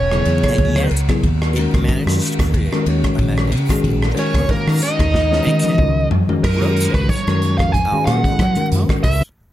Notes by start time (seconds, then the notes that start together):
Already playing: E1 C#4 C#5
0.11 C#3 F#3 B3 E4 G#4, cross-stick
0.25 E2 C#3 F#3 B3 E4 G#4, ride
0.43 kick, cross-stick, ride
0.58 D2, kick, ride
0.76 cross-stick
0.91 C#2, ride
1.09 C#3 F#3 B3 E4 G#4, kick, cross-stick, ride
1.23 D#2, kick, ride
1.42 cross-stick
1.56 D#3 G#3 C#4 F#4 A#4, ride
1.74 C#2, kick, cross-stick, ride
1.89 kick, ride
2.06 F#2, cross-stick
2.22 ride
2.39 D#2, kick, cross-stick, ride
2.54 kick, ride
2.72 D#3 G#3 C#4 F#4 A#4, cross-stick
2.86 D#2 D#3 G#3 C#4 F#4 C#5, ride
3.04 kick, cross-stick, ride
3.19 A#1, kick, ride
3.38 cross-stick
3.52 C#3, ride
3.68 D#3 G#3 C#4 F#4 G#4, kick, cross-stick, ride
3.84 A#1, kick, ride
4.02 cross-stick
4.16 D#3 G#3 C#4 F#4 A#4 C#5, ride
4.34 C#2, kick, cross-stick, ride
4.49 A#3 A#4, kick, ride
4.67 D#3, cross-stick
4.82 D#4 D#5, ride
4.99 D#2, kick, cross-stick, ride
5.14 kick, snare
5.31 D#3 G#3 C#4 F#4 C#5, snare
5.47 D#3 G#3 C#4 F#4 A#4
5.64 high tom
5.78 C#2, kick, mid tom
6.11 F#2, floor tom
6.28 D#3 G#3 C#4 F#4 A#4, floor tom
6.44 F#2 A#4, kick, cross-stick, crash, muted conga
6.61 D#3 G#3 C#4 F#4 A#4, closed hi-hat
6.77 closed hi-hat
6.94 C#2 B4, kick, cross-stick, closed hi-hat
7.09 C#5, kick, closed hi-hat, muted conga, high conga
7.27 F#2 D#3 G#3 C#4 F#4 A#4, cross-stick, closed hi-hat
7.42 closed hi-hat
7.58 F2 F5, kick, cross-stick, closed hi-hat
7.72 G#5, kick, closed hi-hat, muted conga
7.92 D#3 G#3 C#4 F#4 G#4, muted fretless electric bass stroke
8.06 A#2 F#5, cross-stick, closed hi-hat, high conga
8.24 kick, closed hi-hat
8.39 F#3, kick, cross-stick, closed hi-hat, high conga
8.56 D#3 G#3 C#4 F#4 A#4, muted fretless electric bass stroke, closed hi-hat
8.72 F#2, closed hi-hat
8.89 muted fretless electric bass stroke, kick, cross-stick, closed hi-hat
9.03 C#2 E5, kick, cross-stick, closed hi-hat, muted conga
9.20 D#3 G#3 B4